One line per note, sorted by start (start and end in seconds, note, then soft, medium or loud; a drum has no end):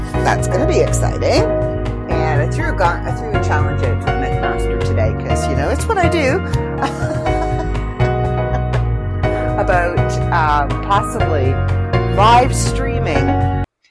0.00 0.10 G#2 medium
0.00 3.29 D#3 medium
0.00 3.30 G#3 medium
0.00 3.30 B3 medium
0.00 0.14 D#4 medium
0.00 0.14 F#4 medium
0.00 3.29 F#4 medium
0.00 0.14 G#4 medium
0.00 0.14 B4 medium
0.00 0.14 D#5 medium
0.14 0.60 B1 medium
0.14 0.44 D#4 medium
0.14 0.44 F#4 medium
0.14 0.44 G#4 medium
0.14 0.44 B4 medium
0.14 0.44 D#5 loud
0.14 cajon bass loud
0.39 cajon bass loud
0.51 1.21 D#4 medium
0.51 1.21 F#4 medium
0.51 1.21 G#4 medium
0.51 1.21 B4 medium
0.51 0.57 C#5 medium
0.58 1.24 D#5 medium
0.63 0.86 B1 medium
0.87 1.13 A#1 medium
0.87 cajon slap medium
0.87 cajon slap loud
1.13 1.35 F#1 medium
1.37 1.71 G#1 loud
1.37 2.07 G#2 medium
1.37 1.47 D#4 medium
1.37 1.47 F#4 medium
1.37 1.47 G#4 medium
1.37 1.47 B4 medium
1.37 1.47 D#5 medium
1.37 cajon bass loud
1.49 1.99 D#4 medium
1.49 1.99 F#4 medium
1.49 1.99 G#4 medium
1.49 1.99 B4 medium
1.49 1.99 D#5 medium
1.62 cajon bass medium
1.74 1.97 G#1 medium
1.85 cajon slap medium
1.85 cajon slap loud
2.10 2.56 B1 medium
2.10 2.91 D#4 medium
2.10 2.91 F#4 medium
2.10 2.91 G#4 medium
2.10 2.91 B4 medium
2.10 2.91 D#5 medium
2.10 cajon bass medium
2.35 cajon bass medium
2.60 3.30 G#1 medium
2.60 2.83 A#5 medium
2.84 3.07 G#5 medium
2.84 cajon slap medium
2.84 cajon slap loud
3.09 3.32 F#5 medium
3.09 cajon bass medium
3.33 3.68 F#1 loud
3.33 5.28 C#3 medium
3.33 5.28 F#3 medium
3.33 7.22 A#3 medium
3.33 7.22 C#4 medium
3.33 3.94 F4 medium
3.33 3.94 F#4 medium
3.33 3.94 A#4 medium
3.33 3.94 C#5 medium
3.33 3.94 F5 medium
3.33 cajon bass loud
3.59 cajon bass medium
3.70 3.93 F#1 medium
3.83 cajon slap medium
3.83 cajon slap loud
4.07 4.53 G#1 medium
4.07 4.37 F#4 medium
4.07 4.37 A#4 medium
4.07 4.37 C#5 medium
4.07 4.37 F5 medium
4.07 4.37 F#5 loud
4.07 cajon bass loud
4.32 cajon bass loud
4.43 5.14 F4 medium
4.43 5.14 F#4 medium
4.43 5.14 A#4 medium
4.43 5.14 C#5 medium
4.43 5.14 F5 medium
4.56 4.79 G#1 medium
4.80 5.03 F#1 loud
4.80 cajon slap medium
4.80 cajon slap loud
5.04 5.27 C#2 medium
5.29 5.64 D#2 loud
5.29 5.99 D#3 medium
5.29 11.15 D#3 medium
5.29 7.24 F3 medium
5.29 5.40 D#4 medium
5.29 5.40 F4 medium
5.29 5.40 A#4 medium
5.29 5.40 D#5 medium
5.29 5.40 F5 loud
5.29 cajon bass loud
5.42 5.92 D#4 medium
5.42 5.92 F4 medium
5.42 5.92 A#4 medium
5.42 5.92 D#5 medium
5.42 5.92 F5 medium
5.55 cajon bass medium
5.66 5.89 D#2 medium
5.79 cajon slap medium
6.03 6.49 F2 loud
6.03 6.83 D#4 medium
6.03 6.83 F4 medium
6.03 6.83 A#4 medium
6.03 6.84 D#5 medium
6.03 6.84 F5 loud
6.03 cajon bass loud
6.28 cajon bass medium
6.53 7.23 C#2 medium
6.53 6.76 A#5 medium
6.53 cajon bass medium
6.78 7.01 G#5 medium
6.78 cajon slap medium
7.01 7.24 D#5 medium
7.01 cajon bass medium
7.14 cajon bass medium
7.26 7.61 G#1 loud
7.26 7.96 G#2 medium
7.26 11.16 G#3 medium
7.26 11.16 B3 medium
7.26 7.86 F#4 medium
7.26 9.22 F#4 medium
7.26 7.86 G#4 medium
7.26 7.86 B4 medium
7.26 7.87 D#5 medium
7.26 7.86 F#5 loud
7.26 cajon bass loud
7.51 cajon bass medium
7.64 7.87 G#1 medium
7.74 cajon slap medium
7.74 cajon slap loud
8.00 8.46 B1 loud
8.00 8.30 F#4 loud
8.00 8.30 G#4 medium
8.00 8.30 B4 medium
8.00 8.30 D#5 medium
8.00 8.30 F#5 loud
8.00 cajon bass loud
8.25 cajon bass loud
8.37 9.07 F#4 medium
8.37 9.07 G#4 medium
8.37 9.08 B4 medium
8.37 9.08 D#5 medium
8.37 9.07 F#5 medium
8.50 8.73 B1 medium
8.73 8.99 A#1 medium
8.73 cajon slap medium
8.73 cajon slap loud
8.99 9.22 F#1 medium
9.22 9.57 G#1 loud
9.22 9.93 G#2 medium
9.22 13.12 D#4 medium
9.22 9.33 F#4 medium
9.22 9.33 G#4 medium
9.22 9.33 B4 medium
9.22 9.33 D#5 medium
9.22 9.33 F#5 loud
9.22 cajon bass loud
9.35 9.85 F#4 medium
9.35 9.85 G#4 medium
9.35 9.85 B4 medium
9.35 9.85 D#5 medium
9.35 9.85 F#5 medium
9.48 cajon bass medium
9.61 9.83 G#1 medium
9.72 cajon slap medium
9.72 cajon slap loud
9.97 10.43 B1 loud
9.97 10.77 F#4 medium
9.97 10.77 G#4 medium
9.97 10.77 B4 medium
9.97 10.77 D#5 medium
9.97 10.77 F#5 loud
9.97 cajon bass loud
10.21 cajon bass loud
10.46 11.16 G#1 medium
10.70 10.94 C#6 medium
10.70 cajon slap medium
10.70 cajon slap loud
10.95 11.42 D#6 medium
10.95 cajon bass medium
11.19 11.54 F#1 loud
11.19 13.13 C#3 medium
11.19 13.64 F#3 medium
11.19 13.64 A#3 medium
11.19 11.80 F4 medium
11.19 11.80 F#4 medium
11.19 11.80 A#4 medium
11.19 11.80 C#5 medium
11.19 11.80 F5 loud
11.19 cajon bass loud
11.44 cajon bass medium
11.56 11.79 F#1 loud
11.68 cajon slap medium
11.68 cajon slap loud
11.93 12.39 A#1 loud
11.93 12.23 F4 loud
11.93 12.23 F#4 medium
11.93 12.24 A#4 medium
11.93 12.23 C#5 medium
11.93 12.23 F5 loud
11.93 cajon bass medium
12.18 cajon bass loud
12.30 13.00 F4 medium
12.30 13.01 F#4 medium
12.30 13.01 A#4 medium
12.30 13.01 C#5 medium
12.30 13.01 F5 medium
12.43 12.65 A#1 medium
12.66 12.90 G#1 loud
12.66 cajon slap loud
12.92 13.15 F1 medium
13.14 13.50 F#1 medium
13.14 13.64 C#3 medium
13.14 13.26 C#4 medium
13.14 13.64 F#4 medium
13.14 13.26 F#4 medium
13.14 13.26 A#4 medium
13.14 13.26 C#5 medium
13.14 13.26 F#5 loud
13.14 cajon bass loud
13.28 13.64 C#4 medium
13.28 13.64 F#4 medium
13.28 13.64 A#4 medium
13.28 13.64 C#5 medium
13.28 13.64 F#5 medium
13.41 cajon bass medium
13.53 13.64 F#1 medium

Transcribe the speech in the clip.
that's going to be exciting. And I threw a gun, I threw a challenge out to the Mythmaster today because, you know, it's what I do. About, um, possibly live streaming